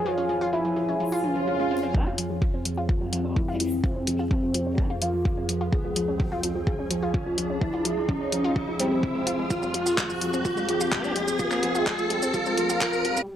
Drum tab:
HH |----------------|--x---x---x---x-|--x---x---x---x-|--x---x---x---x-|
SH |----------------|----------------|----------------|----------------|
CP |----------------|----------------|----------------|----------------|
BD |----------------|o---o---o---o---|o---o---o---o---|o---o---o---o---|

HH |--x---x---x---x-|--x---x---x---x-|--x---x---x---x-|
SH |----------------|xx-xxx-xxx-xxx-x|xx-xxx-xxx-xxx-x|
CP |----------------|----x-------x---|-x--x-------x---|
BD |o---o---o---o---|o---o---o---o---|o---o---o---o---|